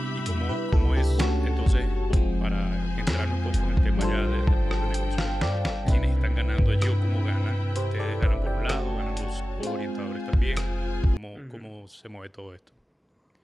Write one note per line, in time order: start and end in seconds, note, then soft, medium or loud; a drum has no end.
0.00 0.27 C3 loud
0.00 1.14 C3 medium
0.00 1.15 G3 medium
0.00 1.15 B3 medium
0.00 0.23 D4 medium
0.00 0.23 E4 medium
0.00 1.16 G4 medium
0.00 1.16 E5 medium
0.00 1.16 B5 medium
0.26 0.51 E2 loud
0.26 closed hi-hat medium
0.49 0.72 C3 loud
0.49 0.72 E4 medium
0.49 0.71 B4 medium
0.73 1.63 C#2 loud
0.73 0.95 E4 medium
0.73 0.95 A4 medium
0.73 kick loud
0.96 1.41 D4 medium
0.96 1.41 G4 medium
1.18 2.12 A3 medium
1.18 2.13 C#4 medium
1.18 2.12 F#4 medium
1.18 2.14 F#4 medium
1.18 2.12 A4 medium
1.18 2.12 C#5 medium
1.18 2.56 F#5 medium
1.18 2.12 A5 medium
1.18 snare loud
1.18 closed hi-hat medium
1.66 2.11 F#1 loud
1.66 kick medium
2.10 3.09 F1 loud
2.10 5.84 F3 medium
2.10 3.95 G#3 medium
2.10 3.97 C4 medium
2.10 3.99 G#4 medium
2.10 5.84 C5 medium
2.10 3.99 G#5 medium
2.10 kick loud
2.10 closed hi-hat medium
2.17 3.99 F3 medium
3.07 3.52 F2 loud
3.07 snare loud
3.07 closed hi-hat medium
3.54 3.76 F1 loud
3.54 closed hi-hat medium
3.77 4.26 G1 loud
3.77 kick medium
3.97 5.83 G3 medium
3.97 5.84 D4 medium
3.97 5.84 F4 medium
3.97 5.86 A4 medium
3.97 5.86 G5 medium
3.97 closed hi-hat medium
4.02 5.85 A4 medium
4.02 5.86 C5 medium
4.24 4.46 B1 loud
4.47 5.43 G1 loud
4.47 4.91 A5 medium
4.47 kick loud
4.71 cross-stick loud
4.94 5.16 G5 medium
4.94 closed hi-hat medium
5.18 5.40 F5 medium
5.18 snare medium
5.41 5.66 G2 loud
5.41 5.85 D5 medium
5.41 snare medium
5.65 5.87 G1 medium
5.65 snare medium
5.85 6.56 C2 loud
5.85 8.64 C3 medium
5.85 8.65 C4 medium
5.85 8.67 C4 medium
5.85 8.65 D4 medium
5.85 8.67 E4 medium
5.85 8.67 B4 medium
5.85 8.67 G5 medium
5.85 kick loud
5.85 closed hi-hat medium
5.90 8.66 E4 medium
5.90 7.74 B4 medium
6.58 8.19 G2 loud
6.58 kick loud
6.82 cross-stick loud
6.82 closed hi-hat medium
7.76 7.98 G4 medium
7.76 7.98 C5 medium
7.76 closed hi-hat medium
7.99 8.22 A4 medium
7.99 8.21 D5 medium
8.22 9.59 F#1 loud
8.22 8.45 B4 medium
8.22 8.45 E5 medium
8.22 kick loud
8.46 8.91 D5 medium
8.46 8.91 G5 medium
8.68 9.62 A3 medium
8.68 9.63 C#4 medium
8.68 9.62 F#4 medium
8.68 9.64 F#4 medium
8.68 9.62 A4 medium
8.68 9.62 C#5 medium
8.68 9.62 A5 medium
8.68 cross-stick loud
8.68 closed hi-hat medium
9.17 closed hi-hat medium
9.60 11.17 G#3 medium
9.60 11.17 C4 medium
9.60 11.17 F4 medium
9.60 11.17 G#4 medium
9.60 11.17 C5 medium
9.60 11.17 G#5 medium
9.60 closed hi-hat medium
9.67 11.17 F4 medium
10.33 11.01 F1 loud
10.33 kick medium
10.57 cross-stick loud
10.57 closed hi-hat medium
11.04 11.17 F1 loud
11.04 kick medium